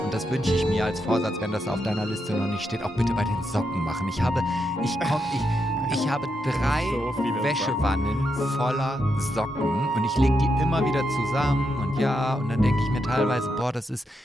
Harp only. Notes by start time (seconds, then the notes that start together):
Already playing: D#3 D#4 F#4 D#5
0.03 C4
0.24 D#4
0.46 F3
0.66 F4
0.87 C5
1.08 F4
1.29 C4
1.50 F4
1.70 C4
1.91 F4
2.12 C5
2.33 F4
2.54 C4
2.75 F4
2.95 A#2
3.26 C#4
3.56 A#4
3.87 C#4
4.17 F3
4.48 C#4
4.78 A#4
5.08 C#4
5.38 A2
5.68 D#4
5.98 C5
6.28 D#4
6.58 A#2
6.88 C#4
7.18 A#4
7.48 C#4
7.78 C#3
8.08 C#4
8.38 G#4
8.70 C#4
8.99 G#3
9.29 C#4
9.59 G#4
9.89 C#4
10.20 C3
10.50 D#4
10.80 G#4
11.09 D#4
11.40 C#3
11.70 C#4
12.00 G#4
12.29 C#4
12.59 G#2
12.89 B3
13.19 G#4
13.49 B3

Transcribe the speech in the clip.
und das wünsche ich mir als Vorsatz, wenn das auf deiner Liste noch nicht steht, auch bitte bei den Socken machen. Ich habe, ich komm, ich, ich habe drei so Wäschewannen voller Socken und ich lege die immer wieder zusammen und ja, und dann denke ich mir teilweise, boah, das ist,